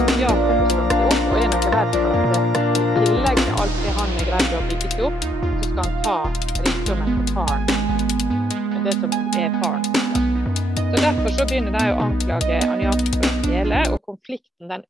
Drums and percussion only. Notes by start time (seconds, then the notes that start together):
0.08 finger snap, cross-stick, snare, closed hi-hat
0.29 closed hi-hat
0.70 closed hi-hat
0.90 cross-stick, closed hi-hat
1.11 finger snap, snare, closed hi-hat
1.42 closed hi-hat
1.52 closed hi-hat
1.62 closed hi-hat
1.72 cross-stick
1.93 closed hi-hat
2.34 closed hi-hat
2.55 cross-stick, closed hi-hat
2.75 closed hi-hat
3.06 closed hi-hat
3.26 closed hi-hat
3.37 finger snap, cross-stick, snare, open hi-hat
3.57 closed hi-hat
3.99 closed hi-hat
4.19 closed hi-hat
4.39 finger snap, snare, closed hi-hat
4.70 closed hi-hat
4.81 closed hi-hat
4.91 closed hi-hat
5.22 closed hi-hat
5.63 closed hi-hat
5.83 closed hi-hat
6.04 closed hi-hat
6.35 closed hi-hat
6.42 closed hi-hat
6.49 closed hi-hat
6.55 closed hi-hat
6.66 finger snap, snare, closed hi-hat
6.86 closed hi-hat
7.27 closed hi-hat
7.48 closed hi-hat
7.68 finger snap, snare, closed hi-hat
7.99 closed hi-hat
8.09 closed hi-hat
8.20 closed hi-hat
8.51 closed hi-hat
8.92 closed hi-hat
9.12 closed hi-hat
9.33 closed hi-hat
9.64 closed hi-hat
9.84 closed hi-hat
9.94 finger snap, snare, open hi-hat
10.15 closed hi-hat
10.56 closed hi-hat
10.77 closed hi-hat
10.97 finger snap, snare, closed hi-hat
11.28 closed hi-hat
11.38 closed hi-hat
11.48 closed hi-hat
11.79 closed hi-hat
12.20 closed hi-hat
12.41 closed hi-hat
12.61 closed hi-hat
12.92 closed hi-hat
12.99 closed hi-hat
13.06 closed hi-hat
13.13 closed hi-hat
13.23 finger snap, snare, closed hi-hat
13.44 closed hi-hat
13.85 closed hi-hat